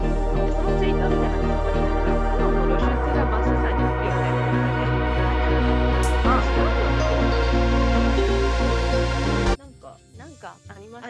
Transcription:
Already playing: D#1 D#3 A#3 D#4 F4 G4 A#4 D5 G5
0.02 D#3 A#3 F4 G4 D5
0.35 D#3 A#3 F4 G4 D5
0.67 D#3 A#3 F4 G4 D5
1.10 D#3 A#3 F4 G4 D5
1.42 D#3 A#3 F4 G4 D#5
1.74 D#3 A#3 F4 G4 D5
2.06 D#3 A#3 F4 G4 D5
2.38 D#3 A#3 F4 G4 D5
2.81 B1 B2 B3 D#4 F#4 A#4 B4 C#5 F#5
3.13 B2 B3 D#4 A#4 D#5
3.45 B2 B3 D#4 A#4 C#5
3.77 B2 B3 D#4 A#4 C#5
4.09 B2 B3 D#4 C#5 A#5
4.52 B2 B3 D#4 A#4 C#5
4.84 B2 B3 D#4 A#4 D#5
5.17 B2 B3 D#4 A#4 C#5
5.49 B2 B3 D#4 A#4 C#5
5.60 B2 B3 D#4 A#4 D#5
5.92 B2 B3 D#4 A#4 C#5
6.03 open hi-hat
6.24 A#1 A#2 A#3 C#4 F4 A#4 C5 F5
6.56 A#2 A#3 C#4 F4 C#5
6.88 A#2 A#3 C#4 F4 C5
7.00 D#5
7.20 A#2 A#3 C#4 F4 C5
7.32 A#4
7.43 A#4
7.52 A#2 A#3 C#4 F4 C5
7.95 A#2 A#3 C#4 F4 C5
8.17 G4
8.27 A#2 A#3 C#4 F4 G4 C#5
8.59 A#2 A#3 C#4 F4 C5
8.71 A#4
8.82 A#4
8.92 A#2 A#3 C#4 F4 C5
9.24 G3 D4 F4 A4 A#4
9.46 G1 G3 D4 F4 G4 A#4 D5 G5 A5

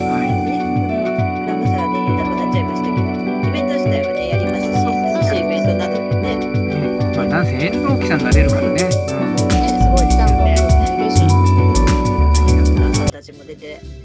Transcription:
Already playing: F#3 B3 D4 E4 F#4 A4 F#5 D7
0.00 D4 F#5, shaker
0.16 B3, shaker
0.23 G5
0.29 F#5, mid tom
0.46 D4, shaker
0.59 F#4, shaker
0.76 mid tom, shaker
0.89 A4 E5
1.05 F#4, shaker
1.18 B3 E5 F#5, mid tom, shaker
1.36 shaker
1.47 F#3 B3 D4 E4 F#4 A4
1.65 F#4, mid tom, shaker
1.78 B5, shaker
1.95 A4, shaker
2.06 F#3 B3 D4 E4 F#4 B4, mid tom
2.23 F#3 B3 D4 E4 D5, shaker
2.37 D4, shaker
2.54 B3, mid tom, shaker
2.65 F#3 B3 D4 E4 A4
2.83 D4, shaker
2.96 F#4, mid tom, shaker
3.14 shaker
3.25 G3 B3 D4 G4 B4 F#5
3.43 F#4, mid tom, shaker
3.56 B3 C#5, shaker
3.73 shaker
3.84 G3 B3 D4 F#4 A4, mid tom
4.03 F#4, shaker
4.15 D5, shaker
4.32 G4, mid tom, shaker
4.43 G3 B3 D4 F#4 D5
4.58 G3 B3 D4
4.63 A4 F#5, shaker
4.74 D4 F#5, mid tom, shaker
4.92 B3, shaker
5.04 E5
5.21 D4, mid tom, shaker
5.35 F#4, shaker
5.52 shaker
5.64 G4 D5, mid tom
5.81 F#4, shaker
5.94 B3, shaker
6.11 mid tom, shaker
6.22 G3 B3 D4 F#4 A4 F#5
6.40 F#4, shaker
6.54 mid tom, shaker
6.70 G4, shaker
6.82 G3 B3 D4 F#4 B4
6.98 G3 B3 D4 D5 F#5, mid tom, shaker
7.13 D4, shaker
7.30 B3, shaker
7.43 mid tom
7.59 D5, shaker
7.70 G3 B3 D4 F#4 B4, shaker
7.89 mid tom, shaker
8.00 G3 B3 D4 F#4 B4
8.17 F#3 B3 D4 E4 G4 A4, shaker
8.31 D2 B3 C#5 D7, kick, open hi-hat, shaker
8.48 mid tom, shaker
8.60 F#3 B3 D4 E4 F#4 A4
8.78 F#4, open hi-hat, shaker
8.91 D5, mid tom, open hi-hat, shaker
9.08 A4, shaker
9.19 F#3 B3 D4 E4 F#4 D5
9.33 F#3 B3 D4
9.38 E4 A4, mid tom, open hi-hat, shaker
9.50 D4 F#5, kick, snare, open hi-hat, shaker
9.67 B3, shaker
9.80 A1 F#5, mid tom
9.96 D4, open hi-hat, shaker
10.09 B1 F#4, open hi-hat, shaker
10.27 mid tom, shaker
10.39 D2 A4 E5
10.56 F#4, open hi-hat, shaker
10.69 D2 B3 F#5, kick, mid tom, open hi-hat, shaker
10.86 shaker
10.97 F#3 B3 D4 E4 F#4 A4
11.15 F#2 F#4, mid tom, open hi-hat, shaker
11.29 B5, open hi-hat, shaker
11.44 A4, shaker
11.56 F#3 B3 D4 E4 F#4 B4, mid tom
11.73 A1 F#3 B3 D4 E4 D5, open hi-hat, shaker
11.87 D4, kick, snare, open hi-hat, shaker
12.04 B3, mid tom, shaker
12.18 D2
12.34 D4, open hi-hat, shaker
12.45 F#3 B3 D4 E4 F#4 B4, mid tom, open hi-hat, shaker
12.65 shaker
12.75 G3 B3 D4 F#4 G4 B4, kick
12.92 G3 B3 D4 F#4 A4 F#5, mid tom, open hi-hat, shaker
13.01 D5
13.06 B3, kick

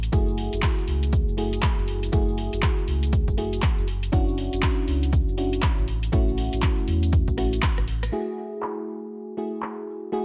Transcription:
0.03 closed hi-hat, cabasa
0.12 F#1 A3 E4 F#4 G#4, kick, closed hi-hat, cabasa
0.28 cabasa
0.38 open hi-hat
0.53 F#1, closed hi-hat, cabasa
0.62 kick, clap, closed hi-hat, cabasa
0.78 cabasa
0.88 C#2, open hi-hat
1.03 closed hi-hat, cabasa
1.13 kick, closed hi-hat, cabasa
1.28 F#1, cabasa
1.37 A3 E4 F#4 G#4, open hi-hat
1.53 closed hi-hat, cabasa
1.62 kick, clap, closed hi-hat, cabasa
1.78 F#1, cabasa
1.88 open hi-hat
2.03 closed hi-hat, cabasa
2.12 F#1 A3 E4 F#4 G#4, kick, closed hi-hat, cabasa
2.28 cabasa
2.38 open hi-hat
2.53 F#1, closed hi-hat, cabasa
2.62 kick, clap, closed hi-hat, cabasa
2.78 cabasa
2.88 C#2, open hi-hat
3.03 closed hi-hat, cabasa
3.13 kick, closed hi-hat, cabasa
3.28 F#1, kick, cabasa
3.37 A3 E4 F#4 G#4, open hi-hat
3.53 closed hi-hat, cabasa
3.62 kick, clap, closed hi-hat, cabasa
3.78 F#1, cabasa
3.88 open hi-hat
4.03 closed hi-hat, cabasa
4.12 F#1 C#4 D4 E4 F#4, kick, closed hi-hat, cabasa
4.28 cabasa
4.38 open hi-hat
4.53 F#1, closed hi-hat, cabasa
4.62 kick, clap, closed hi-hat, cabasa
4.78 cabasa
4.88 C#2, open hi-hat
5.03 closed hi-hat, cabasa
5.13 kick, closed hi-hat, cabasa
5.28 F#1, cabasa
5.37 C#4 D4 E4 F#4, open hi-hat
5.53 closed hi-hat, cabasa
5.62 kick, clap, closed hi-hat, cabasa
5.78 A1, cabasa
5.88 open hi-hat
6.03 closed hi-hat, cabasa
6.12 A1 A3 C#4 E4 F#4, kick, closed hi-hat, cabasa
6.28 cabasa
6.38 open hi-hat
6.53 A1, closed hi-hat, cabasa
6.62 kick, clap, closed hi-hat, cabasa
6.78 cabasa
6.88 E2, open hi-hat
7.03 closed hi-hat, cabasa
7.13 kick, closed hi-hat, cabasa
7.28 A1, kick, cabasa
7.37 A3 C#4 E4 F#4, cross-stick, open hi-hat
7.53 closed hi-hat, cabasa
7.62 kick, cross-stick, clap, closed hi-hat, cabasa
7.78 A1, cross-stick, cabasa
7.88 open hi-hat
8.03 cross-stick, closed hi-hat, cabasa
8.12 A3 E4 F#4 G#4
8.62 clap
9.37 A3 E4 F#4 G#4
9.62 clap
10.12 A3 E4 F#4 G#4

